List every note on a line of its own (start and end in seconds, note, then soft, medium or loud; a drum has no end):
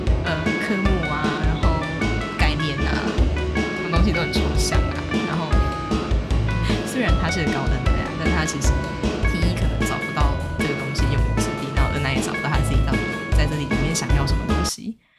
0.06 0.26 E2 medium
0.06 0.48 E2 loud
0.06 0.26 B2 loud
0.06 0.26 E3 medium
0.06 0.26 G#3 loud
0.06 0.26 D4 medium
0.06 0.24 E4 medium
0.06 kick loud
0.06 ride medium
0.25 0.43 E3 soft
0.25 0.44 G#3 medium
0.25 0.45 D4 soft
0.25 0.45 E4 soft
0.25 0.46 B4 medium
0.25 ride medium
0.45 0.65 E3 medium
0.45 0.65 G#3 medium
0.45 0.64 D4 medium
0.45 0.63 E4 medium
0.45 0.85 C#5 medium
0.45 snare loud
0.45 ride medium
0.65 0.84 E3 soft
0.65 0.84 G#3 soft
0.65 0.85 D4 medium
0.65 0.85 E4 medium
0.65 muted upright bass stroke medium
0.65 ride medium
0.84 1.26 B1 medium
0.84 1.04 E2 medium
0.84 1.04 B2 medium
0.84 1.04 E3 medium
0.84 1.04 G#3 medium
0.84 1.03 D4 medium
0.84 1.02 E4 medium
0.84 1.03 D5 loud
0.84 kick loud
0.84 ride medium
1.03 1.21 E3 soft
1.03 1.22 G#3 soft
1.03 1.23 D4 medium
1.03 1.23 E4 medium
1.03 1.63 F#5 loud
1.03 ride medium
1.23 1.43 E3 medium
1.23 1.43 G#3 medium
1.23 1.42 D4 medium
1.23 1.40 E4 medium
1.23 snare loud
1.23 ride medium
1.41 1.62 E3 soft
1.41 1.62 G#3 soft
1.41 1.63 D4 medium
1.41 1.62 E4 medium
1.41 kick medium
1.41 ride medium
1.62 1.82 E2 medium
1.62 1.77 E2 medium
1.62 1.82 B2 medium
1.62 1.82 E3 medium
1.62 1.83 G#3 medium
1.62 1.82 D4 medium
1.62 1.81 E4 medium
1.62 1.81 E5 loud
1.62 kick loud
1.62 ride medium
1.82 2.00 E3 soft
1.82 2.01 G#3 soft
1.82 2.02 D4 medium
1.82 2.02 E4 medium
1.82 2.01 D5 loud
1.82 muted upright bass stroke medium
1.82 ride medium
2.01 2.19 A1 medium
2.01 2.21 E3 medium
2.01 2.22 G#3 medium
2.01 2.21 D4 medium
2.01 2.20 E4 medium
2.01 2.20 F#5 loud
2.01 snare loud
2.01 ride medium
2.21 2.39 E3 medium
2.21 2.39 G#3 soft
2.21 2.40 D4 soft
2.21 2.40 E4 medium
2.21 2.39 E5 medium
2.21 muted upright bass stroke medium
2.21 snare soft
2.21 ride medium
2.39 2.57 B1 medium
2.39 2.59 E2 medium
2.39 2.60 B2 medium
2.39 2.60 E3 medium
2.39 2.60 G#3 medium
2.39 2.60 D4 loud
2.39 2.59 E4 medium
2.39 2.45 D5 medium
2.39 kick loud
2.39 ride medium
2.60 2.78 E3 soft
2.60 2.79 G#3 soft
2.60 2.79 D4 soft
2.60 2.80 E4 soft
2.60 2.78 C#5 loud
2.60 muted upright bass stroke medium
2.60 ride medium
2.78 2.96 C#2 medium
2.78 2.99 E3 medium
2.78 2.99 G#3 medium
2.78 2.98 D4 medium
2.78 2.97 E4 medium
2.78 3.06 D5 medium
2.78 snare medium
2.93 snare medium
2.98 3.18 E3 soft
2.98 3.19 G#3 soft
2.98 3.19 D4 medium
2.98 3.18 E4 medium
3.06 snare medium
3.18 3.59 D2 medium
3.18 3.38 D3 medium
3.18 3.39 A3 medium
3.18 3.38 D4 medium
3.18 3.37 F#4 medium
3.18 kick loud
3.18 ride medium
3.37 3.56 A3 soft
3.37 3.57 D4 soft
3.37 3.58 F#4 medium
3.37 3.42 B4 medium
3.37 ride medium
3.55 3.77 D3 medium
3.55 3.77 A3 medium
3.55 3.77 D4 medium
3.55 3.93 C#5 medium
3.55 snare loud
3.55 ride medium
3.76 3.95 A3 soft
3.76 3.95 D4 soft
3.76 3.96 F#4 soft
3.76 muted upright bass stroke medium
3.76 snare soft
3.76 ride medium
3.93 4.13 C#2 medium
3.93 4.16 D3 medium
3.93 4.16 A3 medium
3.93 4.15 D4 medium
3.93 4.14 F#4 medium
3.93 3.99 D5 medium
3.93 kick loud
3.93 ride medium
4.15 4.34 A3 soft
4.15 4.35 D4 soft
4.15 4.35 F#4 soft
4.15 4.72 F#5 loud
4.15 muted upright bass stroke medium
4.15 ride medium
4.34 4.52 D2 medium
4.34 4.54 D3 medium
4.34 4.55 A3 medium
4.34 4.54 D4 medium
4.34 4.53 F#4 medium
4.34 snare loud
4.34 ride medium
4.54 4.73 A3 soft
4.54 4.73 D4 soft
4.54 4.74 F#4 medium
4.54 kick medium
4.54 ride medium
4.72 4.93 E2 medium
4.72 5.16 E2 medium
4.72 4.93 B2 medium
4.72 4.94 E3 medium
4.72 4.94 G#3 medium
4.72 4.93 D4 medium
4.72 4.92 E4 medium
4.72 4.91 E5 loud
4.72 kick loud
4.72 ride medium
4.91 5.10 E3 soft
4.91 5.12 G#3 soft
4.91 5.13 D4 medium
4.91 5.13 E4 medium
4.91 5.10 D5 medium
4.91 ride medium
5.11 5.32 E3 medium
5.11 5.33 G#3 medium
5.11 5.32 D4 medium
5.11 5.31 E4 medium
5.11 5.31 D5 medium
5.11 snare loud
5.11 ride loud
5.31 5.52 E3 soft
5.31 5.52 G#3 soft
5.31 5.52 D4 soft
5.31 5.52 E4 medium
5.31 5.52 B4 medium
5.31 muted upright bass stroke medium
5.31 ride medium
5.51 5.69 C#2 medium
5.51 5.72 E2 medium
5.51 5.72 B2 medium
5.51 5.72 E3 medium
5.51 5.72 G#3 medium
5.51 5.71 D4 medium
5.51 5.70 E4 medium
5.51 6.06 G#4 medium
5.51 kick loud
5.51 ride loud
5.71 5.88 E3 soft
5.71 5.89 G#3 soft
5.71 5.90 D4 soft
5.71 5.91 E4 medium
5.71 muted upright bass stroke medium
5.71 ride medium
5.89 6.08 B1 medium
5.89 6.10 E3 medium
5.89 6.10 G#3 medium
5.89 6.09 D4 medium
5.89 6.08 E4 medium
5.89 snare loud
5.89 ride medium
6.09 6.29 E3 medium
6.09 6.30 G#3 medium
6.09 6.30 D4 medium
6.09 6.30 E4 medium
6.09 muted upright bass stroke medium
6.09 kick medium
6.09 ride medium
6.29 6.71 A1 medium
6.29 6.49 A2 medium
6.29 6.50 E3 medium
6.29 6.50 A3 loud
6.29 6.49 C#4 loud
6.29 6.48 E4 loud
6.29 kick loud
6.29 ride medium
6.49 6.68 A3 soft
6.49 6.69 C#4 soft
6.49 6.69 E4 medium
6.49 6.70 B4 medium
6.49 ride medium
6.68 6.88 E3 medium
6.68 6.89 A3 medium
6.68 6.88 C#4 medium
6.68 6.87 E4 medium
6.68 7.07 C#5 medium
6.68 snare loud
6.68 ride medium
6.88 7.08 A3 soft
6.88 7.09 C#4 soft
6.88 7.08 E4 soft
6.88 muted upright bass stroke medium
6.88 ride medium
7.08 7.50 E1 medium
7.08 7.28 A2 medium
7.08 7.28 E3 medium
7.08 7.28 A3 medium
7.08 7.27 C#4 medium
7.08 7.26 E4 loud
7.08 7.28 E5 medium
7.08 kick loud
7.08 ride medium
7.27 7.47 A3 soft
7.27 7.48 C#4 medium
7.27 7.47 E4 medium
7.27 7.86 F#5 loud
7.27 ride medium
7.47 7.67 E3 medium
7.47 7.67 A3 medium
7.47 7.67 C#4 medium
7.47 7.65 E4 medium
7.47 snare loud
7.47 ride medium
7.66 7.87 A3 soft
7.66 7.87 C#4 medium
7.66 7.86 E4 medium
7.66 muted upright bass stroke medium
7.66 kick medium
7.66 ride medium
7.86 8.00 E1 medium
7.86 8.06 E2 medium
7.86 8.06 B2 medium
7.86 8.06 E3 medium
7.86 8.06 G#3 medium
7.86 8.05 D4 medium
7.86 8.04 E4 medium
7.86 8.07 E5 loud
7.86 kick loud
7.86 ride medium
8.05 8.24 E3 soft
8.05 8.24 G#3 soft
8.05 8.25 D4 soft
8.05 8.25 E4 medium
8.05 8.26 D5 loud
8.05 muted upright bass stroke medium
8.05 ride medium
8.25 8.42 D2 loud
8.25 8.45 E3 medium
8.25 8.45 G#3 medium
8.25 8.45 D4 medium
8.25 8.43 E4 medium
8.25 8.44 C#5 loud
8.25 snare loud
8.25 ride medium
8.44 8.64 E3 soft
8.44 8.64 G#3 soft
8.44 8.65 D4 soft
8.44 8.64 E4 medium
8.44 8.51 C#5 medium
8.44 muted upright bass stroke medium
8.44 snare soft
8.44 ride medium
8.64 8.81 C#2 medium
8.64 8.84 E2 medium
8.64 8.84 B2 medium
8.64 8.84 E3 medium
8.64 8.84 G#3 medium
8.64 8.83 D4 medium
8.64 8.82 E4 loud
8.64 9.20 B4 medium
8.64 kick loud
8.64 ride loud
8.83 9.02 E3 soft
8.83 9.03 G#3 soft
8.83 9.04 D4 soft
8.83 9.03 E4 medium
8.83 muted upright bass stroke medium
8.83 ride medium
9.03 9.20 B1 medium
9.03 9.23 E3 medium
9.03 9.22 G#3 medium
9.03 9.22 D4 medium
9.03 9.21 E4 medium
9.03 snare loud
9.03 ride medium
9.22 9.41 E3 soft
9.22 9.42 G#3 soft
9.22 9.42 D4 medium
9.22 9.42 E4 medium
9.22 9.43 C#5 loud
9.22 kick medium
9.22 ride medium
9.42 9.83 A1 medium
9.42 9.62 A2 medium
9.42 9.62 E3 medium
9.42 9.62 A3 medium
9.42 9.61 C#4 medium
9.42 9.61 E4 medium
9.42 9.81 E5 loud
9.42 kick loud
9.42 snare soft
9.42 closed hi-hat medium
9.61 9.80 A3 soft
9.61 9.80 C#4 medium
9.61 9.81 E4 medium
9.61 kick medium
9.61 snare soft
9.61 closed hi-hat medium
9.80 10.00 A2 medium
9.80 10.00 E3 medium
9.80 10.01 A3 medium
9.80 10.01 C#4 medium
9.80 9.99 E4 medium
9.80 10.01 C#5 medium
9.80 snare loud
9.80 closed hi-hat medium
10.00 10.20 A3 soft
10.00 10.20 C#4 soft
10.00 10.20 E4 medium
10.00 10.21 C#5 medium
10.00 muted upright bass stroke medium
10.00 closed hi-hat medium
10.20 10.61 E1 medium
10.20 10.40 E3 medium
10.20 10.40 A3 medium
10.20 10.40 C#4 medium
10.20 10.38 E4 medium
10.20 10.60 B4 medium
10.20 kick loud
10.20 closed hi-hat medium
10.39 10.59 A3 soft
10.39 10.59 C#4 soft
10.39 10.59 E4 soft
10.39 closed hi-hat medium
10.59 10.79 A2 medium
10.59 10.79 E3 medium
10.59 10.79 A3 medium
10.59 10.78 C#4 medium
10.59 10.77 E4 medium
10.59 10.99 C#5 loud
10.59 snare loud
10.59 closed hi-hat medium
10.78 10.97 A3 soft
10.78 10.97 C#4 soft
10.78 10.97 E4 medium
10.78 muted upright bass stroke medium
10.78 closed hi-hat medium
10.97 11.39 A1 medium
10.97 11.17 A2 medium
10.97 11.17 E3 medium
10.97 11.18 A3 medium
10.97 11.17 C#4 medium
10.97 11.15 E4 medium
10.97 11.39 B4 loud
10.97 kick loud
10.97 snare soft
10.97 closed hi-hat medium
11.16 11.35 A3 soft
11.16 11.35 C#4 soft
11.16 11.36 E4 medium
11.16 kick medium
11.16 closed hi-hat medium
11.35 11.56 A2 medium
11.35 11.56 E3 medium
11.35 11.56 A3 medium
11.35 11.55 C#4 medium
11.35 11.53 E4 medium
11.35 11.76 A4 medium
11.35 snare loud
11.35 closed hi-hat medium
11.56 11.74 A3 soft
11.56 11.74 C#4 medium
11.56 muted upright bass stroke medium
11.56 snare soft
11.56 closed hi-hat medium
11.74 12.18 E1 medium
11.74 11.95 E3 medium
11.74 11.95 A3 medium
11.74 11.94 C#4 medium
11.74 11.92 E4 medium
11.74 12.13 A4 medium
11.74 kick loud
11.74 closed hi-hat medium
11.93 12.13 A3 soft
11.93 12.14 C#4 soft
11.93 12.14 E4 soft
11.93 closed hi-hat medium
12.14 12.34 A2 medium
12.14 12.34 E3 medium
12.14 12.34 A3 medium
12.14 12.34 C#4 medium
12.14 12.33 E4 medium
12.14 snare loud
12.14 closed hi-hat medium
12.34 12.53 A3 soft
12.34 12.54 C#4 soft
12.34 12.54 E4 medium
12.34 12.54 C#5 medium
12.34 muted upright bass stroke medium
12.34 closed hi-hat medium
12.53 12.95 A1 medium
12.53 12.73 A2 medium
12.53 12.74 E3 medium
12.53 12.74 A3 medium
12.53 12.73 C#4 medium
12.53 12.72 E4 medium
12.53 12.93 E5 loud
12.53 kick loud
12.53 snare soft
12.53 closed hi-hat medium
12.73 12.92 A3 soft
12.73 12.93 C#4 medium
12.73 12.93 E4 medium
12.73 kick medium
12.73 closed hi-hat medium
12.92 13.13 A2 medium
12.92 13.13 E3 medium
12.92 13.13 A3 medium
12.92 13.13 C#4 medium
12.92 13.11 E4 medium
12.92 13.12 C#5 loud
12.92 snare loud
12.92 closed hi-hat medium
13.12 13.31 A3 soft
13.12 13.31 C#4 medium
13.12 13.32 E4 medium
13.12 13.32 C#5 medium
13.12 muted upright bass stroke medium
13.12 closed hi-hat medium
13.31 13.49 G#1 medium
13.31 13.51 E3 medium
13.31 13.52 A3 medium
13.31 13.51 C#4 medium
13.31 13.49 E4 medium
13.31 13.70 B4 medium
13.31 kick loud
13.31 closed hi-hat medium
13.50 13.70 A3 soft
13.50 13.70 C#4 soft
13.50 13.71 E4 medium
13.50 muted upright bass stroke medium
13.50 closed hi-hat medium
13.70 13.88 F#1 medium
13.70 13.90 A2 medium
13.70 13.91 E3 medium
13.70 13.91 A3 medium
13.70 13.90 C#4 medium
13.70 13.89 E4 medium
13.70 14.09 C#5 medium
13.70 snare loud
13.70 closed hi-hat medium
13.90 14.10 A3 soft
13.90 14.10 C#4 soft
13.90 14.10 E4 soft
13.90 closed hi-hat medium
14.09 14.24 E1 medium
14.09 14.29 E2 medium
14.09 14.30 B2 medium
14.09 14.29 E3 medium
14.09 14.29 G#3 medium
14.09 14.28 D4 medium
14.09 14.27 E4 medium
14.09 14.50 B4 medium
14.09 kick loud
14.09 snare soft
14.09 closed hi-hat medium
14.28 14.49 E3 soft
14.28 14.49 G#3 soft
14.28 14.49 D4 soft
14.28 14.49 E4 medium
14.28 muted upright bass stroke medium
14.28 kick medium
14.28 closed hi-hat medium
14.49 14.66 D2 medium
14.49 14.69 E2 medium
14.49 14.69 B2 medium
14.49 14.69 E3 medium
14.49 14.69 G#3 medium
14.49 14.68 D4 medium
14.49 14.67 E4 medium
14.49 14.69 G#4 medium
14.49 snare loud
14.49 closed hi-hat medium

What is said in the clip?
呃科目啊，然后概念啊，那种东西都很抽象啊，然后 嗯，虽然他是高 N I 啊，但他其实 T 一可能找不到这个东西用武之地，然后 N I 也找不到他自己到底在这里里面想要什么东西，